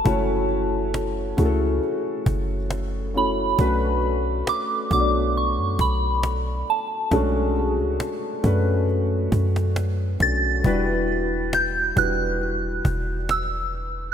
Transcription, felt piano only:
X:1
M:4/4
L:1/8
Q:"Swing 16ths" 1/4=68
K:Bm
V:1 name="Felt piano"
[A,CEFc]2 z [A,CEF^GA]3 z [A,CEFc] | [A,CDFB]2 z [A,B,DFcd]3 z2 | [^G,A,CDF]2 z [A,CDFB]3 z [A,CDFA] | [G,DEFB]2 z [G,DEFB]3 z2 |]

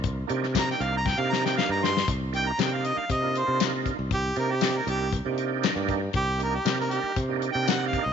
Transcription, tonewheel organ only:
X:1
M:4/4
L:1/16
Q:1/4=118
K:Cm
V:1 name="Tonewheel organ"
z2 [B,DEG] z [B,DEG]4 z [B,DEG]6 z | z2 [B,DEG] z [B,DEG]4 z [B,DEF]6 z | z2 [B,DEG] z [B,DEG]4 z [B,DEG]6 z | z2 [B,DEG] z [B,DEB]4 z [B,DEG]6 z |]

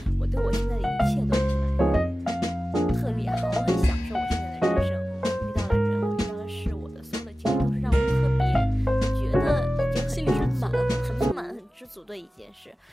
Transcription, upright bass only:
X:1
M:4/4
L:1/8
Q:"Swing" 1/4=127
K:Db
V:1 name="Upright bass" clef=bass
G,,,3 D,, D,,4 | F,,4 B,,,4 | E,,2 _F,,2 G,,2- (3G,, A,, G,, | A,,2 G,,2 E,,4 |
D,,2 C,,2 A,,,4 | =E,,,4 =B,,,4 |]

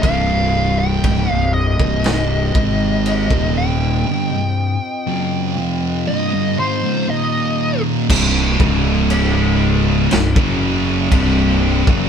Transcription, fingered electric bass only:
X:1
M:4/4
L:1/16
Q:1/4=60
K:Cm
V:1 name="Fingered electric bass" clef=bass
C,,,4 _D,,, C,,,2 C,,,3 A,,,3 E,,,3 | z16 | C,,,2 _D,,,6 C,,, ^F,,,3 C,,,3 F,,, |]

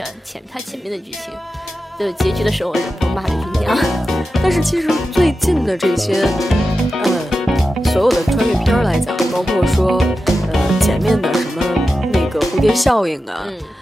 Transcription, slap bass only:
X:1
M:4/4
L:1/16
Q:"Swing 16ths" 1/4=112
K:G#m
V:1 name="Slap bass" clef=bass
z16 | G,,,3 z3 B,,, z D,, z G,, z B,,,2 D,, z | G,,,3 z3 C,, z D,,2 z2 G,, z =A,,, z | G,,,3 z4 B,,, C,, z G,, z2 G,,, z =A,,, |
G,,,3 z4 G,,, C,, z G,, z G,,,2 B,,, z | G,,,3 z4 B,,, C,, z G,, z2 G,,, z =A,,, |]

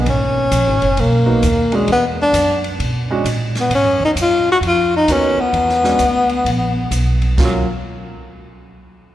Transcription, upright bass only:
X:1
M:4/4
L:1/8
Q:"Swing" 1/4=131
K:Abdor
V:1 name="Upright bass" clef=bass
A,,,2 (3B,,, A,,, G,,, C,,2 E,,2 | =E,,2 ^F,,2 =B,,2 _B,,2 | (3A,, G,, E,, G,,2 F,,2 E,, z | =E,,2 =D,,2 B,,,2 =B,,,2 |
E,, z6 z |]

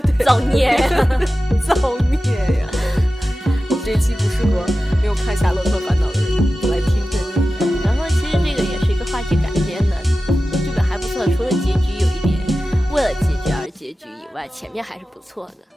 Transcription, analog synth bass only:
X:1
M:4/4
L:1/16
Q:"Swing 16ths" 1/4=123
K:D#phr
V:1 name="Analog synth bass" clef=bass
G,,, z G,, G,,,2 z G,,,2 z G,,,4 z B,,, z | G,,, z G,, G,,,2 z G,,,2 z2 G,,, z4 D,,, | G,,, z G,, G,,,2 z G,,,2 z G,,,4 z B,,, z | G,,, z G,, G,,,2 z G,,,2 z2 G,,, z4 D,,, |
D,,, z D,, D,,,2 z D,,,2 z D,,,4 z F,,, z | D,,, z D,, D,,,2 z D,,,2 z2 D,,, z4 A,,, | D,,, z D,, D,,,2 z D,,,2 z D,,,4 z F,,, z |]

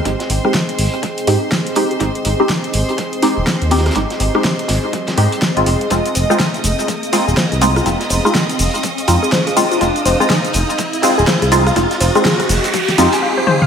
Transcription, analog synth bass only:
X:1
M:4/4
L:1/16
Q:"Swing 16ths" 1/4=123
K:Ab
V:1 name="Analog synth bass" clef=bass
A,,, z A,,, z3 A,,, z3 A,, z4 z | A,,, z A,,, z3 A,,, z4 E,,, z E,,2 z | A,,, z A,,, z3 A,,, z3 A,, z2 A,,, F,,, z | F,,, z F,,, z3 F,,, z4 E,,, z C,,2 z |
F,,, z F,,, z3 F,,, z3 F,, z4 z | F,,, z F,,, z3 F,,, z4 E,,, z C,,2 z | F,,, z F,,, z3 F,,, z3 F,, z4 z |]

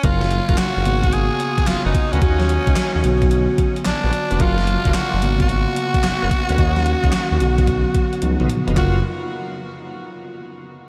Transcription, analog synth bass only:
X:1
M:4/4
L:1/16
Q:"Swing 16ths" 1/4=110
K:F#
V:1 name="Analog synth bass" clef=bass
F,,,3 E,,, z F,,, G,,,4 z2 F,,, F,,, z =D,, | D,,3 C,, z D,, B,,,4 z2 A,,, A,,, z E,,, | F,,,3 E,,, z F,,, G,,,4 z2 F,,, F,,, z =D,, | D,,3 C,, z D,, B,,,4 z2 C,, B,,, z E,,, |
F,,,2 z12 z2 |]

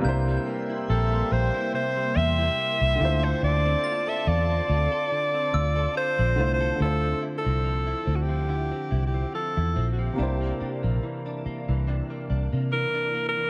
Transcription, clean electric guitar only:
X:1
M:4/4
L:1/16
Q:"Swing 16ths" 1/4=71
K:Dm
V:1 name="Clean electric guitar"
C, G, B, E B, G, B, E C, G, B, E B, G, D, A | D, C F A F C F A D, C F A F C F A | [D,E] C E C F, E C F, [D,E] C E C F, E C F, | [C,D] B, D B, E, D B, E, [C,D] B, D B, E, D B, E, |]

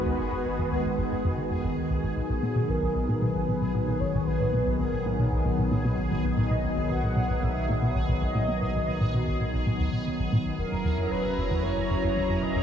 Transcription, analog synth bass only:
X:1
M:4/4
L:1/16
Q:1/4=114
K:B
V:1 name="Analog synth bass" clef=bass
D,, G,,, G,,, G,,, F,, D,, G,,, G,,, G,,, F,, D,, F,, G,,, D,, C,, G,,, | B,,, B,,, A,, B,, B,,, B,,, B,,, A,, B,, B,,, B,,, B,,, A,, B,, B,,, B,,, | B,,, A,, B,, B,,, B,,, B,,, A,, B,, B,,, B,,, B,,, A,, B,, B,,, B,,, B,,, | A,, B,, B,,, B,,, B,,, A,, B,, B,,, B,,, B,,, A,, B,, B,,, B,,, B,,, A,, |
B,, B,,, B,,, B,,, A,, B,, B,,, B,,, B,,, A,, D,, B,, D,, B,,, A,, B,,, | F,,, F,,, E,, F,, F,,, F,,, F,,, E,, F,, F,,, F,,, F,,, E,, F,, F,,, F,,, |]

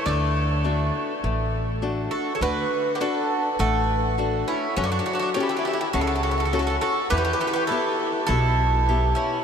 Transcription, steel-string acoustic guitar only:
X:1
M:4/4
L:1/8
Q:1/4=102
K:D
V:1 name="Steel-string acoustic guitar"
D,2 [DFA]2 A,2 [DFA]2 | D,2 [DFA]2 A,2 [DFA]2 | F,2 [CFA]2 C,2 [CFA]2 | E,2 [B,EG]2 B,,2 [B,EG]2 |]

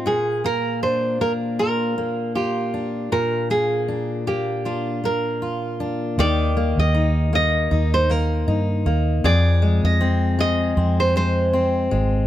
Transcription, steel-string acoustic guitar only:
X:1
M:4/4
L:1/8
Q:"Swing 16ths" 1/4=78
K:Eb
V:1 name="Steel-string acoustic guitar"
B,, B, D B, F B, F D | B,, B, D B, F B, F D | [E,G] B, E B, E B, E B, | [F,,A] A, C A, C A, C A, |]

